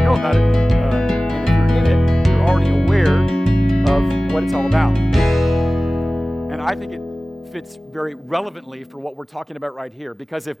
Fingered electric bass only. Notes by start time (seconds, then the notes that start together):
Already playing: E1
0.32 G#1
1.47 G#1
1.85 E1
2.25 F#1
2.87 F#1
3.45 A1
4.71 A1
5.14 E1